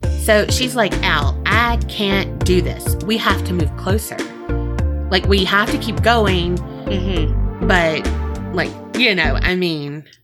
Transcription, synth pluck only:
X:1
M:4/4
L:1/16
Q:1/4=101
K:Dm
V:1 name="Synth pluck"
[DFc]3 [DFc] z2 [DFc] z6 z [DFc]2 | [DFB]3 [DFB] z2 [DFB] z6 z [DFB]2 | [DFc]3 [DFc] z2 [DFc] z6 z [DFc]2 | [B,GA]3 [B,GA] z2 [B,GA] z6 z [B,GA]2 |]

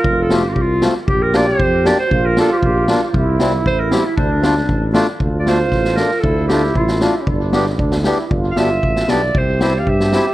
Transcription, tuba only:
X:1
M:2/4
L:1/8
Q:1/4=116
K:Dm
V:1 name="Tuba" clef=bass
F,,,2 C,,2 | B,,,2 F,,2 | B,,,2 B,,,2 | C,,2 A,,,2 |
D,,2 A,,,2 | D,,2 A,,,2 | D,,2 A,,,2 | G,,,2 D,,2 |
G,,, G,,, A,,, =B,,, | C,,2 G,,2 |]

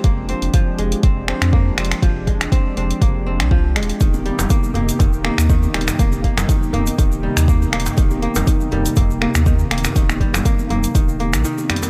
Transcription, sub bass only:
X:1
M:4/4
L:1/16
Q:"Swing 16ths" 1/4=121
K:Eb
V:1 name="Sub bass" clef=bass
F,,,2 z F,,, z2 F,,, z F,,,2 z F,,2 z F,,, z | F,,,2 z F,,, z2 F,,, z F,,,3 C,,3 E,,, z | E,,,2 z E,,, z2 E,,, z E,,,2 z E,,2 z E,,, z | E,,,2 z E,,, z2 E,,, z E,,,2 z E,,2 z E,,, z |
E,,,2 z E,,, z2 E,,, z E,,,2 z E,,2 z E,,, z | E,,,2 z E,,, z2 E,,, z E,,,3 B,,, z4 |]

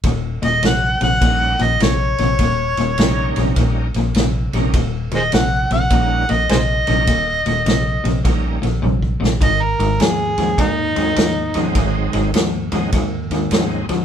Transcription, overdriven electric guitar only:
X:1
M:4/4
L:1/8
Q:"Swing" 1/4=102
K:Ab
V:1 name="Overdriven electric guitar" clef=bass
[E,,B,,] [E,,B,,] [E,,C,] [E,,C,] [E,,B,,] [E,,B,,] [E,,C,] [E,,C,] | [E,,B,,] [E,,B,,] [E,,C,] [E,,C,] [E,,B,,] [E,,B,,] [E,,C,] [E,,C,] | [E,,B,,] [E,,B,,] [E,,C,] [E,,C,] [E,,B,,] [E,,B,,] [E,,C,] [E,,C,] | [E,,B,,] [E,,B,,] [E,,C,] [E,,C,] [E,,B,,] [E,,B,,] [E,,C,] [E,,C,] |
[A,,E,] [A,,E,] [A,,F,] [A,,F,] [A,,E,] [A,,E,] [A,,F,] [A,,F,] | [A,,E,] [A,,E,] [A,,F,] [A,,F,] [A,,E,] [A,,E,] [A,,F,] [A,,F,] |]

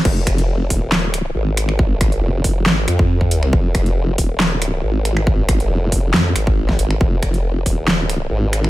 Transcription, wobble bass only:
X:1
M:4/4
L:1/8
Q:1/4=138
K:Fm
V:1 name="Wobble bass" clef=bass
F,,,3 E,,,3 A,,,2- | A,,, A,,, F,,,2 A,,, F,,3 | F,,,3 E,,,3 A,,,2- | A,,, A,,, F,,,2 F,, A,,,2 A,,, |
F,,,3 E,,,3 A,,,2 |]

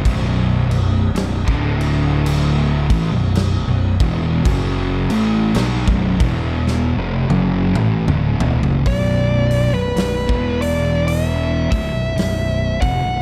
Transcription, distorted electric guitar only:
X:1
M:4/4
L:1/16
Q:"Swing" 1/4=54
K:Bm
V:1 name="Distorted electric guitar" clef=bass
[B,,,F,,B,,]2 [B,,,F,,]2 [B,,,F,,] [D,,A,,D,]4- [D,,A,,D,] [A,,E,] [B,,,F,,]2 [B,,,F,,] [E,,B,,E,]2 | [F,,C,F,]2 [A,,E,A,]2 [B,,F,] [B,,,F,,] [E,,B,,E,]3 [^E,,=C,] [F,,^C,F,]2 [A,,=E,] [D,,A,,] [=E,,B,,] [F,,C,] | [B,,,F,,B,,]3 [B,,,F,,] [B,,,F,,] [E,,B,,E,]4- [E,,B,,E,] [D,,A,,] [B,,,F,,] [B,,,F,,]2 [^E,,=C,] [B,,,F,,] |]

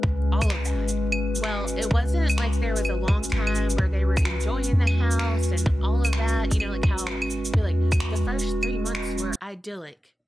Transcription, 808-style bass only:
X:1
M:4/4
L:1/8
Q:"Swing 16ths" 1/4=128
K:C#m
V:1 name="808-style bass" clef=bass
C,,3 G,,,4- G,,, | C,,3 G,,,3 G,,,2 | C,,3 G,,, E,,4 | C,,3 G,,,4- G,,, |
E,,3 E,,,4- E,,, |]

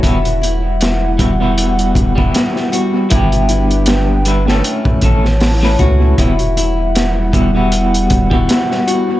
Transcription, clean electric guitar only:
X:1
M:4/4
L:1/16
Q:"Swing 16ths" 1/4=78
K:Edor
V:1 name="Clean electric guitar"
[G,B,EF] z4 z [G,B,EF] [G,B,EF]4 [G,B,EF]4- [G,B,EF] | [G,B,DG]6 [G,B,DE] [A,CEA]3 [A,CEA] z2 [A,CEB]3 | [G,B,EF] z4 z [G,B,EF] [G,B,EF]4 [G,B,EF]4- [G,B,EF] |]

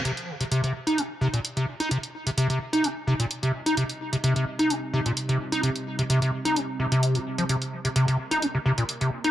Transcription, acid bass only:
X:1
M:4/4
L:1/16
Q:1/4=129
K:Cm
V:1 name="Acid bass" clef=bass
C, z2 C, C, C, z E C z C, B,, z C, z E | C, z2 C, C, C, z E C z C, B,, z C, z E | C, z2 C, C, C, z E C z C, B,, z C, z E | C, z2 C, C, z2 E C z C, C,2 B,, z F, |
C, z2 C, C, C, z E C C, C, B,, z C, z E |]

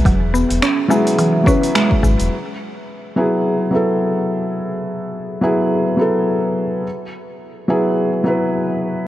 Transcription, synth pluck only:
X:1
M:4/4
L:1/16
Q:"Swing 16ths" 1/4=106
K:F#m
V:1 name="Synth pluck" clef=bass
F,2 B,2 C z G,2 E,2 C z G,2 G,2 | z16 | z16 | z16 |]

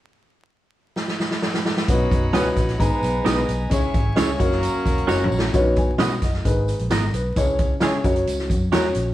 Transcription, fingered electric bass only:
X:1
M:4/4
L:1/16
Q:1/4=131
K:B
V:1 name="Fingered electric bass" clef=bass
z16 | B,,,2 F,,,2 C,,2 A,,,2 G,,, z B,,,2 B,,,2 B,,,2 | C,,2 G,,,2 C,,2 F,,,3 z E,,,2 F,,,2 A,,,2 | B,,,4 B,,2 F,,,2 G,,,3 A,,, G,,,2 B,,,2 |
C,,4 C,2 F,,,2 C,,2 F,,2 E,,2 A,,,2 |]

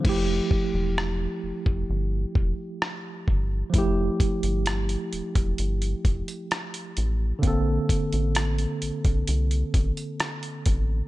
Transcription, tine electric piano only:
X:1
M:4/4
L:1/8
Q:1/4=65
K:F
V:1 name="Tine electric piano"
[F,A,EG]8 | [F,A,EG]8 | [D,B,CA]8 |]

